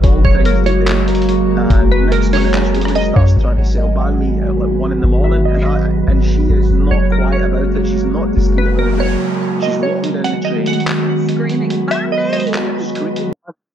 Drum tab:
HH |x-----------x-----x-----x-----x-x-x-x-----------|x-----------x-----o-----x-----x-x-x-x-----------|------------------------------------------------|------------------------------------------------|
CP |------------------------x-----------------------|------------------------x-----------------------|------------------------------------------------|------------------------------------------------|
SD |------------------------------------------------|---------------------------------r--------------|------------------------------------------------|------------------------------------------------|
BD |o-----o-----------------------------------------|o-----------------------------------------o-----|------------------------------------------------|------------------------------------------------|

HH |------------------------------------------------|------------------------------------------------|x-----x-----------x-x-x-x-----------x-----x-----|x-----x-----------x-x-x-x-----------x-----x-----|
CP |------------------------------------------------|------------------------------------------------|------------------------x-----------------------|------------------------x-----------------------|
SD |------------------------------------------------|------------------------------------------------|------------------------------------------------|------------------------------------------------|
BD |------------------------------------------------|------------------------------------------------|------------------------------------------------|------------------------------------------------|